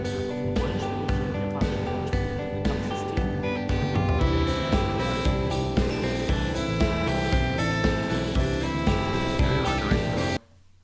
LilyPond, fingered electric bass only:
\new Staff \with { instrumentName = "Fingered electric bass" } { \clef bass \time 4/4 \key c \major \tempo 4 = 116 g,,8 r16 g,,4~ g,,16 g,8 g,8 g,,8 f,,8 | g,,8 r16 g,,4~ g,,16 g,8 g,8 g,,8 b,,8 | c,8. d,16 g,,8 b,,8 c,8 c,8 b,,8 b,,8 | c,8. a,,16 e,,8 c,8 b,,8 a,,4 b,,8 |
c,8. d,16 g,,8 b,,8 c,8 c,8 a,,8 f,,8 | }